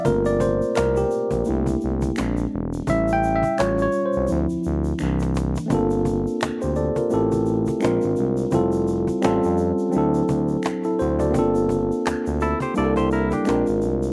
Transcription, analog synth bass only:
X:1
M:4/4
L:1/16
Q:"Swing 16ths" 1/4=85
K:Gdor
V:1 name="Analog synth bass" clef=bass
G,,,4 C,,2 z B,,, C,,2 C,,2 B,,,2 E,,,2 | A,,,4 A,,,2 z ^B,,, D,, D,, D,,2 C,,4 | G,,,4 D,, D,,2 z A,,,4 B,,, _A,,, C,,2 | F,,,4 A,,, ^E,,2 z D,,2 D,,2 z2 D,,2 |
G,,,4 D,, D,,2 z C,,4 B,,, _A,,, C,,2 |]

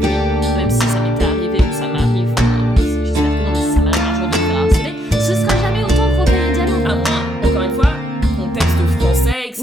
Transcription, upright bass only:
X:1
M:4/4
L:1/16
Q:"Swing 16ths" 1/4=77
K:Dm
V:1 name="Upright bass" clef=bass
D,,3 B,,,3 D,,2 D,2 B,,2 B,,,2 D,,2- | D,,3 D,,3 F,,2 D,2 A,,2 A,,,2 C,,2 | D,,3 E,,3 D,,2 D,2 D,,2 E,,2 C,,2 |]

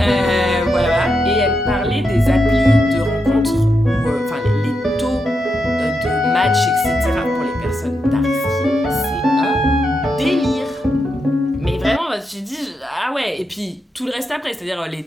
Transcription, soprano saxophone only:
X:1
M:5/4
L:1/8
Q:1/4=150
K:Emix
V:1 name="Soprano saxophone"
B3 d e f4 z | e8 z c | B4 d2 e4 | f4 e c B3 z |
z c2 d f g a g2 f | d4 z4 z e |]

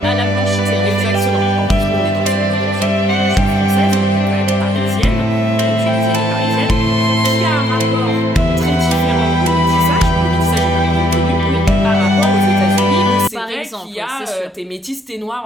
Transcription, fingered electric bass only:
X:1
M:3/4
L:1/8
Q:1/4=108
K:Em
V:1 name="Fingered electric bass" clef=bass
G,,6 | G,,6 | G,,6 | A,,6 |
A,,6 | E,,6 | E,,6 | G,,6 |]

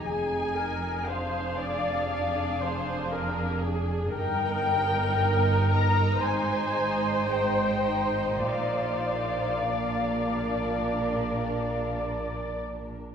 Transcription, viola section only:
X:1
M:4/4
L:1/8
Q:1/4=57
K:Bbmix
V:1 name="Viola section"
A B c d d c B A | B4 c4 | d6- d z |]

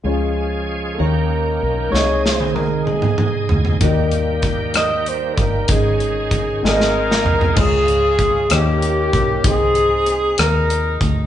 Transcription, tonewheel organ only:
X:1
M:6/8
L:1/8
Q:3/8=64
K:Db
V:1 name="Tonewheel organ"
[F,A,DA]3 [E,B,DG=G]3 | [C,A,EA]6 | [E,=G,B,_G=G]6 | [E,A,D=GA]3 [E,A,CA]3 |
z6 | z6 |]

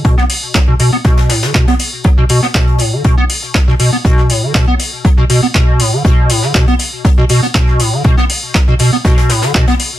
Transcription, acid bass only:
X:1
M:4/4
L:1/16
Q:1/4=120
K:Bm
V:1 name="Acid bass" clef=bass
B,, B, z2 F, B,, B,, B, B,,2 A,, D, B,, B, z2 | F, B,, B,, B, B,,2 A,, D, B,, B, z2 F, B,, B,, B, | B,,2 A,, D, B,, B, z2 F, B,, B,, B, B,,2 A,, D, | B,,2 A,, D, B,, B, z2 F, B,, B,, B, B,,2 A,, D, |
B,, B, z2 F, B,, B,, B, B,,2 A,, D, B,, B, z2 |]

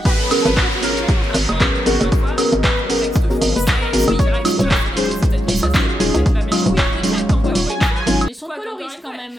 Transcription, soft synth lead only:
X:1
M:4/4
L:1/16
Q:"Swing 16ths" 1/4=116
K:G#m
V:1 name="Soft synth lead"
B2 z B2 z A z6 z F2 | z4 B z6 B z A2 z | c2 z c2 z ^B z6 z G2 | z4 c z6 g z g2 z |]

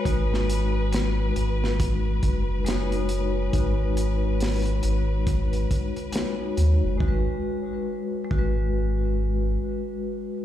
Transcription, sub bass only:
X:1
M:4/4
L:1/16
Q:"Swing 16ths" 1/4=69
K:G#m
V:1 name="Sub bass" clef=bass
G,,,6 G,,,4 F,,,6 | G,,,6 G,,,4 z4 D,, F,,, | G,,, z4 z G,,,6 z4 |]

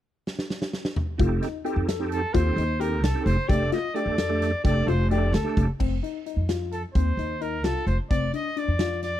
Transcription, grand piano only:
X:1
M:5/8
L:1/8
Q:1/4=130
K:Fmix
V:1 name="Grand piano"
z4 z | F E G A2 | F E G A2 | G F G A2 |
G F G A2 | C E E F2 | C E E F2 | C D D F2 |]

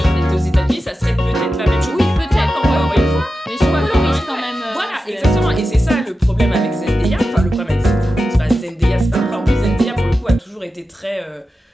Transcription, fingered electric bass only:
X:1
M:4/4
L:1/16
Q:1/4=92
K:Abdor
V:1 name="Fingered electric bass" clef=bass
E,,3 D,, z2 B,,,2 z2 D,, z G,, z =D,, z | E,,2 E,,2 z2 E,,2 E,,2 z6 | A,,,2 z B,,, z2 B,,,2 z2 A,,,2 z G,,, z =G,,, | A,,,2 z B,,, z2 B,,,2 z2 A,,,2 z G,,, z =A,,, |]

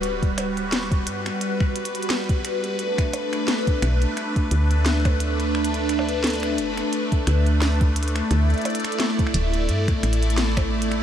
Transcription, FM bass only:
X:1
M:4/4
L:1/8
Q:"Swing 16ths" 1/4=87
K:Bphr
V:1 name="FM bass" clef=bass
D,,,3 G,, z4 | z3 B,,, z D,,3- | D,,3 F,,, z D,,3 | D,, z2 D,,, G,, A,,,3 |]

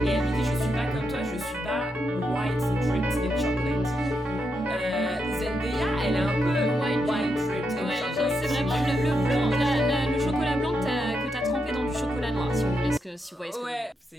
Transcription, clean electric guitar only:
X:1
M:3/4
L:1/16
Q:1/4=111
K:Bm
V:1 name="Clean electric guitar"
A F B D D F D C F C A B | B A c D D A D C A C B c | B A c D D A D C A C B c | A F B D D F D C F C A B |
A F B D D F D C F C A B | B A c D D A z C A C B c | B A c D D A z C A C B c | z F B D D F z C F C A B |]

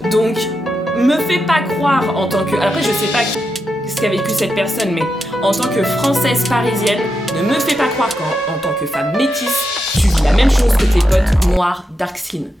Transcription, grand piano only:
X:1
M:4/4
L:1/16
Q:"Swing 16ths" 1/4=145
K:F#m
V:1 name="Grand piano"
A2 z A2 z c z c2 z A4 z | A2 z A2 z c z B2 z G4 z | A2 z A2 z c z c2 z A4 z | B2 z B2 z d z e2 z B4 z |
A2 z A2 z c z c2 z A4 z | c2 z c2 z e z d2 z c4 z | z16 |]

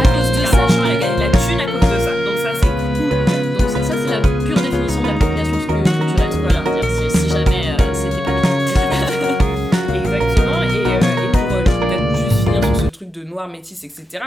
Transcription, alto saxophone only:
X:1
M:4/4
L:1/16
Q:1/4=93
K:Bbm
V:1 name="Alto saxophone"
c3 B3 c2 d2 B6 | [K:Dbmix] c8 B2 A2 F2 E2- | E4 G2 A2 B2 B4 z2 | d8 B2 A2 G2 B2- |
B4 d2 =B2 =d6 z2 |]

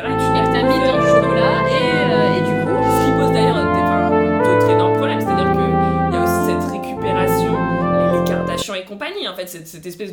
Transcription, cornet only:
X:1
M:6/8
L:1/8
Q:3/8=70
K:Am
V:1 name="Cornet"
A2 c d c2 | B B2 A3 | F2 A B A2 | G G2 F2 z |
[K:F] A2 c d c2 |]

